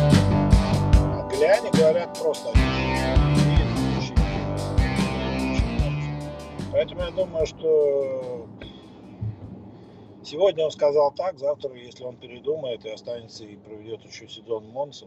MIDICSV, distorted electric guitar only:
0, 0, Header, 1, 3, 480
1, 0, Start_track
1, 0, Key_signature, 1, "major"
1, 0, Tempo, 809389
1, 550, Time_signature, 4, 2, 24, 8
1, 6963, End_track
2, 0, Start_track
2, 0, Title_t, "Distorted electric guitar"
2, 0, Program_c, 0, 30
2, 0, Note_on_c, 0, 50, 96
2, 60, Note_off_c, 0, 50, 0
2, 68, Note_on_c, 0, 43, 68
2, 181, Note_off_c, 0, 43, 0
2, 188, Note_on_c, 0, 43, 72
2, 303, Note_off_c, 0, 43, 0
2, 310, Note_on_c, 0, 43, 102
2, 423, Note_off_c, 0, 43, 0
2, 431, Note_on_c, 0, 43, 71
2, 622, Note_off_c, 0, 43, 0
2, 1510, Note_on_c, 0, 48, 96
2, 1863, Note_off_c, 0, 48, 0
2, 1868, Note_on_c, 0, 50, 102
2, 2102, Note_off_c, 0, 50, 0
2, 2107, Note_on_c, 0, 46, 96
2, 2222, Note_off_c, 0, 46, 0
2, 2230, Note_on_c, 0, 48, 100
2, 2343, Note_off_c, 0, 48, 0
2, 2469, Note_on_c, 0, 43, 110
2, 2582, Note_off_c, 0, 43, 0
2, 2593, Note_on_c, 0, 43, 68
2, 2784, Note_off_c, 0, 43, 0
2, 2834, Note_on_c, 0, 48, 97
2, 3305, Note_off_c, 0, 48, 0
2, 3314, Note_on_c, 0, 46, 102
2, 3425, Note_off_c, 0, 46, 0
2, 3431, Note_on_c, 0, 50, 103
2, 3904, Note_off_c, 0, 50, 0
2, 3905, Note_on_c, 0, 43, 76
2, 4025, Note_off_c, 0, 43, 0
2, 4032, Note_on_c, 0, 43, 69
2, 4141, Note_off_c, 0, 43, 0
2, 4148, Note_on_c, 0, 43, 99
2, 4262, Note_off_c, 0, 43, 0
2, 4279, Note_on_c, 0, 43, 74
2, 4467, Note_off_c, 0, 43, 0
2, 5113, Note_on_c, 0, 48, 104
2, 5465, Note_off_c, 0, 48, 0
2, 5472, Note_on_c, 0, 43, 99
2, 5584, Note_off_c, 0, 43, 0
2, 5589, Note_on_c, 0, 53, 96
2, 5703, Note_off_c, 0, 53, 0
2, 5712, Note_on_c, 0, 48, 101
2, 5825, Note_off_c, 0, 48, 0
2, 5831, Note_on_c, 0, 43, 90
2, 6064, Note_off_c, 0, 43, 0
2, 6076, Note_on_c, 0, 46, 97
2, 6187, Note_off_c, 0, 46, 0
2, 6194, Note_on_c, 0, 48, 93
2, 6306, Note_off_c, 0, 48, 0
2, 6963, End_track
3, 0, Start_track
3, 0, Title_t, "Muted distorted electric guitar strokes"
3, 2356, Note_on_c, 9, 29, 58
3, 2415, Note_off_c, 9, 29, 0
3, 6963, End_track
0, 0, End_of_file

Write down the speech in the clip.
а гляне, говорят, просто одержимы этой идеей затащить Ибраимовича в Монцу. Поэтому я думаю, что Сегодня он сказал так, завтра, если он передумает и останется и проведет еще сезон Монса,